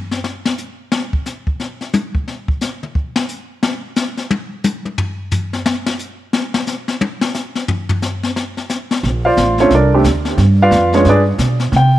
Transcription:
0.11 snare medium
0.24 snare medium
0.45 snare medium
0.58 hi-hat pedal medium
0.92 snare medium
1.13 kick medium
1.26 snare soft
1.26 hi-hat pedal medium
1.47 kick medium
1.60 snare soft
1.81 snare soft
1.93 hi-hat pedal medium
1.93 high tom loud
2.15 kick medium
2.28 snare soft
2.48 kick medium
2.61 snare soft
2.61 hi-hat pedal medium
2.83 mid tom soft
2.95 kick medium
3.16 snare medium
3.29 hi-hat pedal medium
3.63 snare loud
3.96 snare medium
3.96 hi-hat pedal medium
4.17 snare soft
4.31 high tom loud
4.64 hi-hat pedal medium
4.64 high tom loud
4.85 high tom soft
4.98 floor tom loud
5.31 floor tom medium
5.31 hi-hat pedal medium
5.53 snare medium
5.66 snare loud
5.86 snare medium
5.99 hi-hat pedal medium
6.33 snare medium
6.54 snare loud
6.67 snare soft
6.67 hi-hat pedal medium
6.88 snare medium
7.01 high tom loud
7.21 snare medium
7.34 snare soft
7.34 hi-hat pedal medium
7.55 snare soft
7.68 floor tom medium
7.89 floor tom medium
8.02 snare soft
8.02 hi-hat pedal medium
8.23 snare soft
8.36 snare medium
8.57 snare soft
8.69 snare soft
8.69 hi-hat pedal medium
8.91 snare medium
9.03 9.36 A#1 medium
9.03 brush sweep soft
9.03 kick soft
9.03 snare soft
9.25 9.57 F4 medium
9.25 9.57 C5 medium
9.25 9.57 D5 medium
9.25 9.56 F5 medium
9.37 9.70 A1 medium
9.37 kick soft
9.37 snare medium
9.37 hi-hat pedal medium
9.58 9.71 A3 medium
9.58 9.71 C4 medium
9.58 9.72 C#4 medium
9.58 9.71 D4 medium
9.58 9.71 F4 medium
9.58 9.72 C#5 medium
9.58 snare soft
9.70 10.04 C2 medium
9.70 brush sweep medium
9.70 kick soft
9.70 snare soft
9.75 9.93 D4 medium
9.75 9.93 A4 medium
9.75 9.94 A#4 medium
9.75 9.93 D5 medium
9.94 10.05 A3 medium
9.94 10.05 C4 medium
9.94 10.05 D4 medium
9.94 10.05 G4 medium
10.04 10.37 D2 medium
10.04 kick soft
10.04 snare medium
10.04 hi-hat pedal medium
10.25 snare soft
10.37 10.70 G2 medium
10.37 brush sweep soft
10.37 kick soft
10.37 snare soft
10.62 10.93 F4 medium
10.62 10.92 B4 medium
10.62 10.93 D5 medium
10.62 10.93 F5 medium
10.71 11.04 F2 loud
10.71 kick soft
10.71 snare medium
10.71 hi-hat pedal medium
10.93 11.05 G#3 medium
10.93 11.05 B3 medium
10.93 11.07 C#4 medium
10.93 11.05 D4 medium
10.93 11.05 F4 medium
10.93 11.07 C#5 medium
10.93 snare soft
11.05 11.38 G2 medium
11.05 11.20 B4 medium
11.05 brush sweep medium
11.05 kick soft
11.05 snare soft
11.09 11.21 D4 medium
11.09 11.21 G#4 medium
11.09 11.21 D5 medium
11.38 11.71 B2 medium
11.38 kick soft
11.38 snare medium
11.38 hi-hat pedal medium
11.60 snare soft
11.72 11.98 C3 medium
11.72 brush sweep soft
11.72 kick soft
11.72 snare soft
11.76 11.98 G5 medium

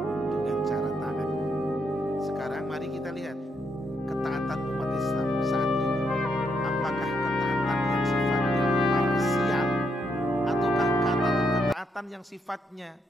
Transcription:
0.01 3.22 G1 soft
0.01 0.92 D#3 soft
0.01 0.90 C4 soft
0.01 0.92 G#4 medium
0.01 3.07 D#5 medium
0.90 1.78 D#3 soft
0.90 1.81 C4 medium
0.90 3.12 G4 medium
1.79 3.19 D3 soft
1.79 2.68 D4 medium
2.67 3.54 C4 soft
3.54 6.83 C2 medium
3.54 6.84 D#3 medium
3.54 6.83 C4 medium
3.54 7.62 G4 medium
3.97 4.77 G4 medium
4.81 5.23 D#5 medium
5.24 6.07 D5 medium
6.06 6.27 C5 medium
6.26 6.47 A#4 medium
6.45 6.85 C5 medium
6.83 9.86 C2 medium
6.83 9.86 F3 medium
6.83 9.84 D4 medium
6.83 7.64 A#4 loud
7.64 9.88 F4 medium
7.64 8.45 G#4 loud
8.41 9.23 G4 loud
9.21 10.02 G#4 medium
10.01 11.72 B1 medium
10.01 11.57 D3 medium
10.01 11.56 D4 medium
10.01 11.57 F4 medium
10.42 11.17 G4 loud
11.18 11.59 D#5 loud
11.59 11.72 D3 medium
11.59 11.72 D4 medium
11.59 11.72 F4 medium
11.59 11.72 D5 loud

